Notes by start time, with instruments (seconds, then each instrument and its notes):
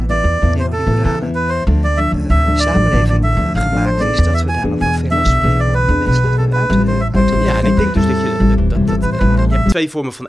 Already playing: upright bass A1
0.09 nylon-string guitar E3 B3 E4, melodica D5
0.24 upright bass E2
0.41 upright bass E2, nylon-string guitar A2 E3 B3 E4
0.60 melodica C5
0.72 melodica A4
0.86 upright bass A1, nylon-string guitar E3 B3 E4
1.04 upright bass E2, nylon-string guitar E3, melodica A4
1.21 nylon-string guitar E3 B3 E4
1.35 melodica B4
1.49 melodica C5
1.67 upright bass D2, nylon-string guitar D3 F3 A3 D4
1.84 melodica D5
1.97 nylon-string guitar F3 A3 D4, melodica E5
2.12 upright bass D2
2.30 upright bass D2, nylon-string guitar A2, melodica E5
2.46 nylon-string guitar F3 A3 D4
2.60 melodica D5
2.74 upright bass A1, nylon-string guitar F3 A3 D4
2.93 upright bass A1, nylon-string guitar D3 F3 A3 D4
3.10 melodica D5
3.23 melodica E5
3.37 upright bass D2, nylon-string guitar F3 A3 D4
3.55 upright bass A1, nylon-string guitar A2, melodica F5
3.72 nylon-string guitar F3 A3 D4
3.85 melodica C5
4.00 nylon-string guitar B3 D4 G#4, melodica D5
4.18 upright bass E2, nylon-string guitar E3
4.34 melodica E5
4.49 melodica G#5
4.63 upright bass E2, nylon-string guitar B3 D4 G#4
4.81 upright bass E2, nylon-string guitar B2, melodica G#5
5.11 nylon-string guitar B3 D4 G#4, melodica E5
5.25 upright bass B1
5.43 upright bass B1, nylon-string guitar E3 B3 D4 G#4
5.60 melodica D5
5.74 melodica B4
5.89 upright bass E2, nylon-string guitar B3 D4 G#4
6.06 upright bass B1, nylon-string guitar B2, melodica B4
6.23 nylon-string guitar B3 D4 G#4
6.38 melodica A4
6.52 melodica B4
6.70 upright bass A1, nylon-string guitar A2 G3 C4 E4
6.87 melodica C5
7.00 melodica E5
7.14 upright bass A1, nylon-string guitar G3 C4 E4, melodica C5
7.32 upright bass A1, nylon-string guitar E3
7.62 nylon-string guitar G3 C4 E4, melodica C5
7.77 upright bass E2, melodica B4
7.94 upright bass E2, nylon-string guitar A2 G3 C4 E4, melodica A4
8.39 upright bass A1, nylon-string guitar G3 C4 E4
8.58 upright bass D1, nylon-string guitar E3
8.74 upright bass E1, nylon-string guitar G3 C4 E4
8.88 upright bass G1, melodica A4
9.02 upright bass A1, melodica B4
9.12 melodica C5
9.19 upright bass A1, nylon-string guitar A2 G3 C4 E4, melodica B4
9.38 melodica C5
9.51 melodica E5
9.65 upright bass A1, nylon-string guitar G3 C4 E4